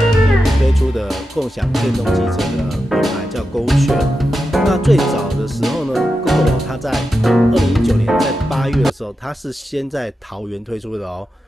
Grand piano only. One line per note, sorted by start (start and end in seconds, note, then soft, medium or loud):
2.05 2.24 D#3 medium
2.05 2.24 F#3 medium
2.05 2.24 A#3 soft
2.05 2.24 C#4 soft
2.05 2.25 F4 medium
2.91 3.02 D#3 medium
2.91 3.02 F#3 medium
2.91 3.02 G#3 medium
2.91 3.02 C4 medium
2.91 3.02 D#4 medium
3.89 3.99 D#3 soft
3.89 3.99 G#3 soft
3.89 3.99 C4 soft
3.89 4.00 C#4 soft
3.89 4.00 F4 medium
4.53 4.64 F3 medium
4.53 4.64 G#3 medium
4.53 4.64 B3 medium
4.53 4.64 C#4 medium
4.53 4.64 G#4 medium
4.98 5.15 F3 medium
4.98 5.16 G#3 soft
4.98 5.16 B3 soft
4.98 5.16 C#4 soft
4.98 5.16 G#4 medium
5.94 6.12 D#3 soft
5.94 6.12 F#3 soft
5.94 6.13 A#3 soft
5.94 6.12 C#4 soft
5.94 6.12 F#4 medium
6.26 6.44 D#3 medium
6.26 6.44 F#3 soft
6.26 6.45 A#3 soft
6.26 6.45 C#4 medium
6.26 6.45 F#4 medium
7.24 7.41 D#3 medium
7.24 7.41 F#3 soft
7.24 7.41 A#3 soft
7.24 7.41 C4 soft
7.24 7.42 F#4 medium
8.08 8.19 F3 medium
8.08 8.19 A3 medium
8.08 8.19 C4 medium
8.08 8.19 D#4 medium
8.08 8.19 A4 medium
8.85 8.90 F3 soft
8.85 8.90 A#3 medium
8.85 8.90 C4 medium
8.85 8.90 C#4 soft
8.85 8.90 G#4 medium